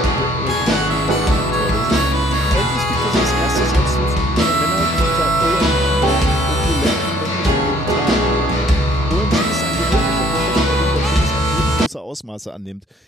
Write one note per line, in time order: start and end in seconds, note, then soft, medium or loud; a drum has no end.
0.03 0.42 E1 medium
0.03 0.61 E2 medium
0.03 0.62 B2 medium
0.03 0.29 D4 medium
0.03 0.29 F#4 medium
0.03 0.29 G#4 medium
0.03 kick loud
0.03 snare soft
0.03 ride medium
0.45 0.64 E1 medium
0.45 1.15 D4 medium
0.45 1.16 F#4 medium
0.45 1.16 G#4 medium
0.45 0.67 G#5 medium
0.45 snare soft
0.45 ride medium
0.65 1.23 G#1 medium
0.65 1.04 E2 medium
0.65 1.04 C#3 medium
0.65 snare loud
0.65 ride medium
0.70 0.88 F#5 medium
0.90 1.08 E5 medium
1.07 1.25 E2 medium
1.07 1.26 B2 medium
1.07 1.86 E3 medium
1.07 1.86 G#3 medium
1.07 1.86 B3 medium
1.07 1.86 D4 medium
1.07 1.86 F#4 medium
1.07 1.29 F#5 medium
1.07 snare soft
1.07 ride medium
1.27 1.66 A1 medium
1.27 1.86 E2 medium
1.27 1.85 B2 medium
1.27 1.49 E5 medium
1.27 kick loud
1.27 snare soft
1.27 ride medium
1.52 1.73 C#5 medium
1.69 1.88 A1 medium
1.69 1.90 E5 medium
1.69 kick medium
1.69 snare soft
1.69 ride medium
1.88 2.47 C#2 medium
1.88 2.27 E2 medium
1.88 2.27 C#3 medium
1.88 2.15 C#5 medium
1.88 snare loud
1.88 ride medium
2.13 2.35 B4 medium
2.31 2.49 E2 medium
2.31 2.49 B2 medium
2.31 2.52 C#5 medium
2.31 snare soft
2.31 ride medium
2.51 2.90 E1 loud
2.51 3.09 E2 medium
2.51 3.09 B2 medium
2.51 2.76 D4 medium
2.51 2.77 F#4 medium
2.51 2.77 G#4 medium
2.51 kick loud
2.51 snare soft
2.51 ride medium
2.55 2.73 B4 medium
2.77 2.98 G#4 loud
2.93 3.12 E1 medium
2.93 3.63 D4 medium
2.93 3.64 F#4 medium
2.93 3.64 G#4 medium
2.93 3.14 B4 medium
2.93 snare soft
2.93 ride medium
3.13 3.52 B1 medium
3.13 3.51 E2 medium
3.13 3.51 C#3 medium
3.13 3.75 G#4 loud
3.13 snare loud
3.13 ride medium
3.54 3.73 B1 medium
3.54 3.73 E2 medium
3.54 3.73 B2 medium
3.54 4.32 E3 medium
3.54 4.33 G#3 medium
3.54 4.33 B3 medium
3.54 4.33 D4 medium
3.54 4.33 F#4 medium
3.54 snare soft
3.54 ride medium
3.74 4.13 C#2 medium
3.74 4.33 E2 medium
3.74 4.33 B2 medium
3.74 kick loud
3.74 snare soft
3.74 ride loud
4.16 4.35 C#2 medium
4.16 kick medium
4.16 snare soft
4.16 ride medium
4.36 4.75 E2 medium
4.36 4.75 C#3 medium
4.36 snare loud
4.36 ride medium
4.41 4.99 E5 loud
4.78 4.97 E2 medium
4.78 4.96 E2 medium
4.78 4.97 B2 medium
4.78 snare soft
4.78 ride medium
4.98 5.37 A1 loud
4.98 5.56 A2 medium
4.98 5.57 E3 medium
4.98 5.24 C#4 medium
4.98 5.24 G4 medium
4.98 5.25 B4 medium
4.98 kick loud
4.98 snare soft
4.98 ride medium
5.03 5.65 E5 loud
5.40 5.58 A1 medium
5.40 6.10 C#4 medium
5.40 6.10 G4 medium
5.40 6.11 B4 medium
5.40 snare soft
5.40 ride medium
5.60 6.18 C#2 medium
5.60 5.98 A2 medium
5.60 5.98 F#3 medium
5.60 6.03 B4 loud
5.60 snare loud
5.60 ride medium
6.01 6.20 A2 medium
6.01 6.79 E3 medium
6.01 6.20 E3 medium
6.01 6.80 A3 medium
6.01 6.80 B3 medium
6.01 6.80 C#4 medium
6.01 6.80 G4 medium
6.01 6.23 A4 medium
6.01 snare soft
6.01 ride medium
6.21 6.60 D2 medium
6.21 6.80 A2 medium
6.21 6.80 E3 loud
6.21 kick loud
6.21 snare soft
6.21 ride medium
6.27 7.45 A4 medium
6.64 6.82 D2 medium
6.64 kick medium
6.64 snare soft
6.64 ride medium
6.83 7.46 F#2 medium
6.83 7.21 A2 medium
6.83 7.22 F#3 loud
6.83 snare loud
6.83 ride medium
7.25 7.44 A2 medium
7.25 7.44 E3 medium
7.25 snare soft
7.25 ride medium
7.44 7.84 E1 loud
7.44 8.04 E2 medium
7.44 8.04 B2 medium
7.44 7.83 D#3 medium
7.44 7.83 G3 medium
7.44 7.84 A#3 medium
7.44 7.84 C#4 medium
7.44 7.71 D4 medium
7.44 7.84 F4 medium
7.44 7.71 F#4 medium
7.44 7.71 G#4 loud
7.44 kick loud
7.44 snare soft
7.44 ride medium
7.87 8.06 E1 medium
7.87 9.19 E3 medium
7.87 9.19 G#3 medium
7.87 9.19 B3 medium
7.87 8.57 D4 medium
7.87 9.19 D4 medium
7.87 8.57 F#4 medium
7.87 9.20 F#4 medium
7.87 8.58 G#4 loud
7.87 snare soft
7.87 ride medium
8.07 8.46 B1 medium
8.07 8.45 E2 medium
8.07 8.45 C#3 medium
8.07 snare loud
8.07 ride medium
8.49 8.68 B1 medium
8.49 8.67 E2 medium
8.49 8.68 B2 medium
8.49 snare soft
8.49 ride medium
8.68 9.08 C#2 medium
8.68 9.27 E2 medium
8.68 9.27 B2 medium
8.68 kick loud
8.68 snare soft
8.68 ride medium
9.10 9.29 C#2 medium
9.10 kick medium
9.10 snare soft
9.10 ride medium
9.31 9.69 E2 medium
9.31 9.70 E2 medium
9.31 9.69 C#3 medium
9.31 9.92 E5 loud
9.31 snare loud
9.31 ride medium
9.73 9.92 B1 medium
9.73 9.91 E2 medium
9.73 9.91 B2 medium
9.73 snare soft
9.73 ride medium
9.92 10.31 A1 medium
9.92 10.51 A2 medium
9.92 10.30 E3 medium
9.92 10.51 E3 medium
9.92 10.30 A3 medium
9.92 10.31 B3 medium
9.92 10.18 C#4 medium
9.92 10.31 C#4 medium
9.92 10.18 G4 medium
9.92 10.31 G4 medium
9.92 10.18 B4 medium
9.92 kick loud
9.92 snare soft
9.92 ride medium
9.96 10.58 E5 medium
10.34 10.54 A1 medium
10.34 11.04 C#4 medium
10.34 11.04 G4 medium
10.34 11.05 B4 medium
10.34 snare soft
10.34 ride medium
10.54 11.13 C#2 medium
10.54 10.92 A2 medium
10.54 10.92 F#3 medium
10.54 10.96 B4 medium
10.54 snare loud
10.54 ride medium
10.95 11.14 A2 medium
10.95 11.14 E3 medium
10.95 snare soft
10.95 ride medium
11.01 11.18 A4 loud
11.16 11.55 D2 medium
11.16 11.74 A2 medium
11.16 11.74 E3 medium
11.16 kick loud
11.16 snare soft
11.16 ride loud
11.21 11.86 A4 loud
11.58 11.76 D2 medium
11.58 kick medium
11.58 snare soft
11.58 ride medium
11.78 11.86 F#2 loud
11.78 11.86 A2 medium
11.78 11.86 F#3 medium
11.78 snare loud
11.78 ride medium